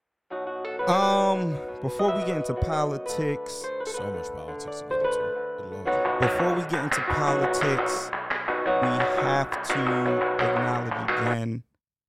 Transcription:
0.30 nylon-string guitar B2 F#3 D#4 F#4
0.47 nylon-string guitar F#4
0.65 nylon-string guitar A4
0.79 nylon-string guitar F#3 B4
0.91 nylon-string guitar C5
1.02 nylon-string guitar B4
1.17 nylon-string guitar B2 D#4
1.34 nylon-string guitar D#4
1.52 nylon-string guitar D#4
1.68 nylon-string guitar B2
1.88 nylon-string guitar B4
1.99 nylon-string guitar D#5
2.04 nylon-string guitar B4
2.08 nylon-string guitar E5
2.21 nylon-string guitar B3 D#5
2.40 nylon-string guitar B4
2.56 nylon-string guitar F#2 F#4
2.73 nylon-string guitar D#5
3.06 nylon-string guitar D3 A3 B4
3.61 nylon-string guitar A3 C5
3.80 nylon-string guitar B4
3.87 nylon-string guitar A4
3.94 nylon-string guitar D3 B4
4.14 nylon-string guitar A3
4.48 nylon-string guitar D3
4.68 nylon-string guitar D5
4.91 nylon-string guitar C5
5.01 nylon-string guitar A3 B4
5.20 nylon-string guitar A3
5.35 nylon-string guitar D3
5.72 nylon-string guitar A3
5.85 fingered electric bass B1, nylon-string guitar B2 F#3 B3 D#4 F#4, cajon bass, cajon slap
6.05 nylon-string guitar B3 D#4 F#4
6.22 nylon-string guitar F#3 B3 D#4 F#4, cajon slap, clap
6.38 nylon-string guitar B3 D#4 F#4, cajon bass, cajon slap
6.56 fingered electric bass B1, muted nylon-string guitar stroke, cajon slap
6.75 fingered electric bass B1
6.92 fingered electric bass B1, cajon slap, clap
7.08 nylon-string guitar B3 D#4 F#4, clap
7.26 fingered electric bass B1, nylon-string guitar B2 F#3 B3 D#4 F#4, cajon bass
7.42 nylon-string guitar B3 D#4 F#4, clap
7.60 nylon-string guitar F#3 B3 D#4 F#4, cajon slap, clap
7.78 nylon-string guitar B3 D#4 F#4, cajon bass, cajon slap, clap
7.96 fingered electric bass B1, muted nylon-string guitar stroke
8.13 fingered electric bass B1, clap
8.31 fingered electric bass B1, cajon slap, clap
8.48 nylon-string guitar B3 D#4 F#4, clap
8.66 fingered electric bass B1, nylon-string guitar B2 F#3 B3 D#4 F#4, cajon bass, cajon slap
8.84 clap
8.99 nylon-string guitar F#3 B3 D#4 F#4, cajon slap, clap
9.17 nylon-string guitar B3 D#4 F#4, cajon bass, cajon slap, clap
9.35 fingered electric bass B1, muted nylon-string guitar stroke
9.53 fingered electric bass B1, clap
9.69 fingered electric bass B1, nylon-string guitar B3 D#4 F#4, cajon slap, clap
9.87 nylon-string guitar B3 D#4 F#4, clap
10.05 fingered electric bass B1, nylon-string guitar B2 F#3 B3 D#4 F#4, cajon bass, cajon slap
10.21 clap
10.40 nylon-string guitar F#3 B3 D#4 F#4, cajon slap, clap
10.56 nylon-string guitar B3 D#4 F#4, clap
10.73 fingered electric bass B1, muted nylon-string guitar stroke, cajon slap
10.92 fingered electric bass B1, cajon bass, clap
11.09 fingered electric bass B1, nylon-string guitar B3 D#4 F#4, clap
11.25 nylon-string guitar B3 D#4 F#4, cajon bass, clap

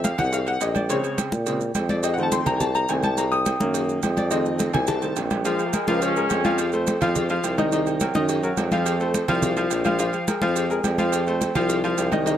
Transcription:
Already playing: tuba F2
0.04 grand piano F5, cowbell, high conga, low timbale, low agogo, maracas
0.18 tuba C2, grand piano F#5, cowbell, low conga, low agogo, maracas
0.33 grand piano F5, cowbell, high conga, maracas
0.47 grand piano F#5, high conga, low agogo, maracas
0.61 tuba A#1, grand piano D#5, cowbell, high conga, low timbale, low agogo, maracas
0.75 grand piano D5, high conga, low agogo, maracas
0.89 grand piano C#3 G#3 C4 C#5, cowbell, high conga, low agogo, maracas
1.04 high conga, low agogo, maracas
1.18 cowbell, high conga, low timbale, low agogo, maracas
1.32 tuba A#2, high conga, maracas
1.46 grand piano C#3 G#3 C4, cowbell, high conga, low agogo, maracas
1.60 high conga, maracas
1.75 tuba F2, cowbell, high conga, low timbale, low agogo, maracas
1.89 grand piano D5, cowbell, high conga, low agogo, maracas
2.03 grand piano D#5, cowbell, high conga, low agogo, maracas
2.14 grand piano F#5, maracas
2.18 grand piano D#3 A3 C4, high conga
2.23 grand piano A5
2.32 grand piano C6, cowbell, high conga, low timbale, low agogo, maracas
2.46 tuba C2, grand piano A#5, cowbell, low conga, low agogo, maracas
2.56 grand piano G#5
2.60 grand piano A5, cowbell, high conga, low conga, maracas
2.75 grand piano A#5, high conga, low agogo, maracas
2.89 tuba C2, grand piano D#3 A3 C4 G#5, cowbell, high conga, low timbale, low agogo, maracas
3.03 grand piano A5, high conga, low agogo, maracas
3.17 grand piano A#5, cowbell, high conga, low agogo, maracas
3.32 grand piano D#6, high conga, low agogo, maracas
3.46 cowbell, high conga, low timbale, low agogo, maracas
3.60 tuba F#2, grand piano D#3 F#3 A#3, high conga, maracas
3.74 cowbell, high conga, low agogo, maracas
3.89 high conga, maracas
4.03 tuba F2, cowbell, high conga, low timbale, low agogo, maracas
4.17 grand piano D5, cowbell, high conga, low agogo, maracas
4.31 grand piano D#3 A3 C4 D#5, cowbell, high conga, low agogo, maracas
4.46 high conga, maracas
4.59 cowbell, high conga, low timbale, low agogo, maracas
4.73 tuba C2, grand piano G#5, cowbell, low conga, high timbale, low agogo, maracas
4.87 grand piano A5, cowbell, high bongo, high conga, low conga, maracas
5.02 grand piano D#3 A3 C4, high conga, low agogo, maracas
5.16 tuba A#1, cowbell, low bongo, high conga, low timbale, low agogo, maracas
5.30 low bongo, high conga, low timbale, low agogo, maracas
5.45 grand piano F3 F4 F5, trombone section G#3, cowbell, high conga, low agogo, maracas
5.59 high conga, low agogo, maracas
5.66 trombone section A#3
5.73 grand piano G#3 G#4 A#4, trombone section G#3, cowbell, high conga, low timbale, low agogo, maracas
5.88 tuba C#2, grand piano F3 F4 F5, trombone section A#3, high conga, maracas
6.02 trombone section C#4, cowbell, high conga, low agogo, maracas
6.16 grand piano G#3 G#4 A#4, high conga, maracas
6.30 tuba F2, cowbell, high conga, low timbale, low agogo, maracas
6.44 grand piano F3 F4 F5, cowbell, high conga, low agogo, maracas
6.58 cowbell, high conga, low agogo, maracas
6.73 grand piano A3 A4 C5, high conga, maracas
6.87 cowbell, high conga, low timbale, low agogo, maracas
7.01 tuba F2, grand piano F3 F4 F5, cowbell, low conga, low agogo, maracas
7.15 cowbell, high conga, low conga, maracas
7.29 grand piano F3 F4 F5, high conga, low agogo, maracas
7.44 tuba C2, cowbell, high conga, low timbale, low agogo, maracas
7.58 grand piano D#3 D#4 D#5, high conga, low agogo, maracas
7.72 grand piano D#3 D#4 D#5, cowbell, high conga, low agogo, maracas
7.86 high conga, low agogo, maracas
8.00 grand piano F#3 F#4 A#4, cowbell, high conga, low timbale, low agogo, maracas
8.14 tuba F#2, grand piano D#3 D#4 D#5, high conga, maracas
8.29 cowbell, high conga, low agogo, maracas
8.43 grand piano F#3 F#4 A#4, high conga, maracas
8.57 tuba F2, cowbell, high conga, low timbale, low agogo, maracas
8.71 grand piano F3 F4 F5, cowbell, high conga, low agogo, maracas
8.86 cowbell, high conga, low agogo, maracas
9.00 grand piano A3 A4 C5, high conga, maracas
9.14 cowbell, high conga, low timbale, low agogo, maracas
9.28 tuba C2, grand piano F3 F4 F5, cowbell, low conga, low agogo, maracas
9.42 cowbell, high conga, low conga, maracas
9.57 grand piano F3 F4 F5, high conga, low agogo, maracas
9.71 tuba A#1, cowbell, high conga, low timbale, low agogo, maracas
9.85 grand piano F3 F4 F5, high conga, low agogo, maracas
9.99 grand piano F3 F4 F5, cowbell, high conga, low agogo, maracas
10.13 high conga, low agogo, maracas
10.27 grand piano G#3 G#4 A#4, cowbell, high conga, low timbale, low agogo, maracas
10.42 tuba F2, grand piano F3 F4 F5, high conga, maracas
10.56 cowbell, high conga, low agogo, maracas
10.70 grand piano G#3 G#4 A#4, high conga, maracas
10.84 tuba F2, cowbell, high conga, low timbale, low agogo, maracas
10.98 grand piano F3 F4 F5, cowbell, high conga, low agogo, maracas
11.12 cowbell, high conga, low agogo, maracas
11.27 grand piano A3 A4 C5, high conga, maracas
11.41 cowbell, high conga, low timbale, low agogo, maracas
11.55 tuba C2, grand piano F3 F4 F5, cowbell, low conga, low agogo, maracas
11.69 cowbell, high conga, maracas
11.84 grand piano F3 F4 F5, high conga, low agogo, maracas
11.98 tuba C2, cowbell, high conga, low timbale, low agogo, maracas
12.12 grand piano D#3 D#4 D#5, high conga, low agogo, maracas
12.26 grand piano D#3 D#4 D#5, cowbell, high conga, low agogo, maracas

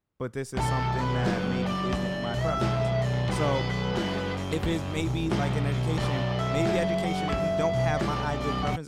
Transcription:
0.56 fingered electric bass B0, distorted electric guitar B1, lead electric guitar A4, kick, open hi-hat
0.98 lead electric guitar B4, open hi-hat
1.25 fingered electric bass F#1, distorted electric guitar F#2, snare, open hi-hat
1.66 lead electric guitar D5, open hi-hat
1.92 lead electric guitar D5, kick, open hi-hat
2.33 fingered electric bass B0, distorted electric guitar B1, lead electric guitar E5, open hi-hat
2.60 fingered electric bass B0, distorted electric guitar B1, snare, open hi-hat
3.02 lead electric guitar D5, open hi-hat
3.28 fingered electric bass B0, distorted electric guitar B1, lead electric guitar B4, kick, open hi-hat
3.69 lead electric guitar B4, open hi-hat
3.95 fingered electric bass F#1, distorted electric guitar F#2, snare, open hi-hat
4.37 open hi-hat
4.63 kick, open hi-hat
5.03 fingered electric bass B0, distorted electric guitar B1, open hi-hat
5.29 fingered electric bass B0, distorted electric guitar B1, snare, open hi-hat
5.72 open hi-hat
5.97 fingered electric bass B0, distorted electric guitar B1, lead electric guitar D5, kick, open hi-hat
6.39 lead electric guitar E5, open hi-hat
6.64 fingered electric bass F#1, distorted electric guitar F#2, snare, open hi-hat
7.05 lead electric guitar F#5, open hi-hat
7.29 lead electric guitar E5, kick, open hi-hat
7.73 fingered electric bass B0, distorted electric guitar B1, open hi-hat
7.97 fingered electric bass B0, distorted electric guitar B1, lead electric guitar D5, snare, open hi-hat
8.41 open hi-hat
8.63 lead electric guitar F#5
8.67 fingered electric bass B0, distorted electric guitar B1, kick, open hi-hat

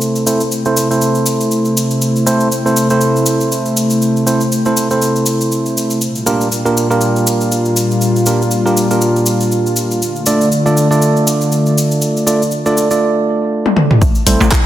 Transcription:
Already playing: analog synth pad C3 A3 E4, tine electric piano A3 C4 E4 A4 C5
0.01 cabasa
0.15 cabasa
0.27 tine electric piano A3 C4 E4 A4 C5, cabasa
0.40 cabasa
0.52 cabasa
0.65 tine electric piano A3 C4 E4 A4 C5, cabasa
0.77 cabasa
0.91 tine electric piano A3 C4 E4 A4 C5, cabasa
1.01 cabasa
1.15 cabasa
1.26 cabasa
1.41 cabasa
1.51 cabasa
1.65 cabasa
1.77 cabasa
1.91 cabasa
2.02 cabasa
2.16 cabasa
2.26 tine electric piano A3 C4 E4 A4 C5, cabasa
2.40 cabasa
2.52 cabasa
2.66 tine electric piano A3 C4 E4 A4 C5, cabasa
2.76 cabasa
2.90 tine electric piano A3 C4 E4 A4 C5, cabasa
3.01 cabasa
3.16 cabasa
3.26 cabasa
3.40 cabasa
3.52 cabasa
3.66 cabasa
3.77 cabasa
3.90 cabasa
4.02 cabasa
4.16 cabasa
4.27 tine electric piano A3 C4 E4 A4 C5, cabasa
4.41 cabasa
4.52 cabasa
4.65 tine electric piano A3 C4 E4 A4 C5, cabasa
4.77 cabasa
4.91 tine electric piano A3 C4 E4 A4 C5, cabasa
5.02 cabasa
5.16 cabasa
5.26 cabasa
5.41 cabasa
5.52 cabasa
5.66 cabasa
5.77 cabasa
5.90 cabasa
6.01 analog synth pad A#2 G3 F4, cabasa
6.15 cabasa
6.26 tine electric piano A#3 D4 F4 G4 A#4, cabasa
6.41 cabasa
6.52 cabasa
6.65 tine electric piano A#3 D4 F4 G4 A#4, cabasa
6.77 cabasa
6.90 tine electric piano A#3 D4 F4 G4 A#4, cabasa
7.01 cabasa
7.16 cabasa
7.27 cabasa
7.41 cabasa
7.52 cabasa
7.65 cabasa
7.76 cabasa
7.91 cabasa
8.01 cabasa
8.16 cabasa
8.26 tine electric piano A#3 D4 F4 G4 A#4, cabasa
8.42 cabasa
8.51 cabasa
8.66 tine electric piano A#3 D4 F4 G4 A#4, cabasa
8.77 cabasa
8.91 tine electric piano A#3 D4 F4 G4 A#4, cabasa
9.01 cabasa
9.16 cabasa
9.26 cabasa
9.40 cabasa
9.52 cabasa
9.66 cabasa
9.76 cabasa
9.91 cabasa
10.02 analog synth pad D3 A3, cabasa
10.16 cabasa
10.26 tine electric piano A3 D4 F4 A4 D5, cabasa
10.41 cabasa
10.52 cabasa
10.66 tine electric piano A3 D4 F4 A4 D5, cabasa
10.77 cabasa
10.91 tine electric piano A3 D4 F4 A4 D5, cabasa
11.02 cabasa
11.16 cabasa
11.27 cabasa
11.41 cabasa
11.52 cabasa
11.66 cabasa
11.78 cabasa
11.91 cabasa
12.02 cabasa
12.17 cabasa
12.27 tine electric piano A3 D4 F4 A4 D5, cabasa
12.42 cabasa
12.51 cabasa
12.66 tine electric piano A3 D4 F4 A4 D5, cabasa
12.77 cabasa
12.91 tine electric piano A3 D4 F4 A4 D5, cabasa
13.66 high tom
13.77 mid tom
13.91 mid tom
14.02 808-style bass A1, analog synth pad C3 A3 E4, synth pluck A3, kick, high conga, cabasa
14.15 cabasa
14.26 808-style bass A1, synth pluck G3, tine electric piano A3 C4 E4 A4 C5, open hi-hat, cabasa
14.40 808-style bass A1, darbuka ka, darbuka tek, high conga, cabasa
14.51 synth pluck E4, kick, cross-stick, clap, darbuka ka, cabasa

